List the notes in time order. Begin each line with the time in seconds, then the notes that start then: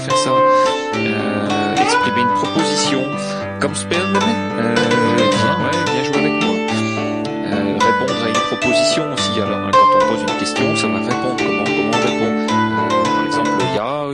0.09 D3 C5
0.36 C4 D4 F#4
0.63 C4 D4 F#4 A4
0.92 A2 G4
1.19 C4 D4 F#4
1.46 D3 F#4
1.74 C4 D4 F#4 B4
2.02 G2
2.28 G3 B3 D4
2.45 G4
2.56 G3 B3 D4 A4
2.78 A4
2.84 D3 G4
3.12 G3 B3 D4
3.40 G2
3.68 G3 B3 D4
3.94 G2 G4
4.15 B4
4.21 G3 B3 D4 A4
4.50 G3 B3 D4
4.76 D3 B4
4.83 A4
4.91 B4
5.04 G3 B3 D4
5.18 C5
5.32 G2 B4
5.59 G3 B3 D4
5.73 B4
5.86 D3 A4
6.13 A3 D4 F#4 G4
6.41 A3 D4 F#4 A4
6.68 A2 G4
6.96 A3 D4 F#4
7.25 D3
7.52 A3 D4 F#4
7.80 G2 B4
8.08 B3 D4 G4 D5
8.34 B3 D4 G4 D5
8.62 D3 E5
8.90 B3 D4 G4
9.17 G2 D5
9.45 B3 D4 G4
9.73 D3 C5
10.00 A3 D4 F#4 B4
10.28 A3 D4 F#4 A4
10.56 A2 G4
10.83 A3 D4 F#4
11.11 D3 F#4
11.38 A3 D4 F#4 G4
11.66 D3 G4
11.93 A3 D4 F#4 A4
12.02 G4
12.07 A4
12.21 A3 D4 F#4
12.48 A2 B4
12.77 A3 D4 F#4
12.90 C5
13.05 D3 B4
13.32 A3 D4 F#4
13.45 B4
13.60 C3 A4